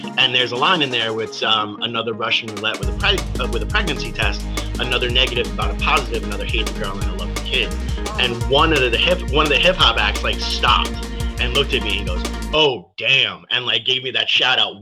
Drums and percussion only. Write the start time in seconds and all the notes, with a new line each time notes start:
0.03 closed hi-hat
0.13 closed hi-hat
0.20 snare, closed hi-hat
0.39 closed hi-hat
0.55 snare, closed hi-hat
0.64 snare, closed hi-hat
0.73 snare, closed hi-hat
0.82 snare, closed hi-hat
0.91 snare, closed hi-hat
1.00 snare, closed hi-hat
1.09 closed hi-hat
1.17 snare
1.27 closed hi-hat
1.35 snare
2.48 snare
2.57 snare
2.74 snare
2.83 kick, closed hi-hat
2.91 closed hi-hat
3.00 kick, snare, closed hi-hat
3.18 snare, closed hi-hat
3.27 closed hi-hat
3.35 snare, closed hi-hat, open hi-hat
3.43 snare, closed hi-hat
3.53 snare, closed hi-hat
3.61 closed hi-hat
3.70 kick, closed hi-hat
3.78 snare
3.87 snare, closed hi-hat
3.96 snare, closed hi-hat
4.05 closed hi-hat, open hi-hat
4.14 snare
4.22 kick, closed hi-hat
4.40 snare, closed hi-hat
4.57 snare, closed hi-hat
4.66 closed hi-hat
4.75 snare, closed hi-hat, open hi-hat
4.83 snare, closed hi-hat
4.92 closed hi-hat
5.01 snare, closed hi-hat
5.10 kick, closed hi-hat
5.27 snare, closed hi-hat
5.36 kick, closed hi-hat
5.44 snare, closed hi-hat, open hi-hat
5.62 kick, closed hi-hat
5.71 closed hi-hat
5.79 kick, snare, closed hi-hat
5.97 snare, closed hi-hat
6.06 closed hi-hat
6.14 snare, closed hi-hat, open hi-hat
6.23 snare, closed hi-hat
6.32 snare, closed hi-hat
6.40 closed hi-hat
6.49 kick, closed hi-hat
6.58 snare
6.66 snare, closed hi-hat
6.75 snare, closed hi-hat
6.84 closed hi-hat, open hi-hat
6.93 snare
7.01 kick, closed hi-hat
7.18 snare, closed hi-hat
7.36 snare, closed hi-hat
7.45 closed hi-hat
7.53 snare, closed hi-hat, open hi-hat
7.62 snare, closed hi-hat
7.71 closed hi-hat
7.80 snare, closed hi-hat
7.88 kick, snare, closed hi-hat
8.05 snare, closed hi-hat
8.14 kick, snare, closed hi-hat
8.24 snare, closed hi-hat, open hi-hat
8.33 snare, closed hi-hat
8.41 kick, closed hi-hat
8.50 closed hi-hat
8.58 kick, snare, closed hi-hat
8.76 snare, closed hi-hat
8.85 closed hi-hat
8.93 snare, closed hi-hat, open hi-hat
9.02 snare, closed hi-hat
9.11 snare, closed hi-hat
9.20 closed hi-hat
9.28 kick, closed hi-hat
9.37 snare
9.45 snare, closed hi-hat
9.54 snare, closed hi-hat
9.63 closed hi-hat, open hi-hat
9.72 snare
9.81 kick, closed hi-hat
9.98 snare, closed hi-hat
10.15 snare, closed hi-hat
10.24 closed hi-hat
10.33 snare, closed hi-hat, open hi-hat
10.42 snare, closed hi-hat
10.50 closed hi-hat
10.59 snare, closed hi-hat
10.68 kick, closed hi-hat
10.85 snare, closed hi-hat
10.94 kick, closed hi-hat
11.02 snare, closed hi-hat, open hi-hat
11.20 kick, closed hi-hat
11.29 closed hi-hat
11.38 kick, snare, closed hi-hat
11.55 snare, closed hi-hat
11.64 closed hi-hat
11.72 snare, closed hi-hat, open hi-hat
11.81 snare, closed hi-hat
11.90 snare, closed hi-hat
11.99 closed hi-hat
12.07 kick, closed hi-hat
12.16 snare
12.25 snare, closed hi-hat
12.33 snare, closed hi-hat
12.42 closed hi-hat, open hi-hat
12.51 snare